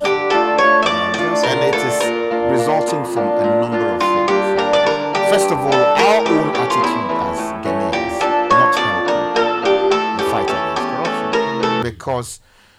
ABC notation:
X:1
M:7/8
L:1/16
Q:1/4=106
K:none
V:1 name="Bouzouki"
G2 A2 ^c3/2 e/2 d2 d2 _B2 A2 | _B6 z8 | F2 G2 _B d B2 G4 A2 | _B2 G2 G F E6 z2 |
G2 A2 ^c2 d2 _B2 A2 G2 | A2 G2 A2 G2 A2 _B2 A2 |]
V:2 name="Steel-string acoustic guitar"
D,2 [A,DF]2 [A,DF]2 A,,2 [A,DF]2 D,2 [A,DF]2 | _B,,2 [_B,DF]2 [B,DF]2 F,,2 [B,DF]2 B,,2 [B,DF]2 | G,,2 [G,_B,D]2 [G,B,D]2 D,2 [G,B,D]2 G,,2 [G,B,D]2 | A,,2 [E,A,^C]2 [E,A,C]2 E,,2 [E,A,C]2 A,,2 [E,A,C]2 |
_B,,2 [F,_B,D]2 [F,B,D]2 F,,2 [F,B,D]2 B,,2 [F,B,D]2 | A,,2 [E,A,^C]2 [E,A,C]2 E,,2 [E,A,C]2 A,,2 [E,A,C]2 |]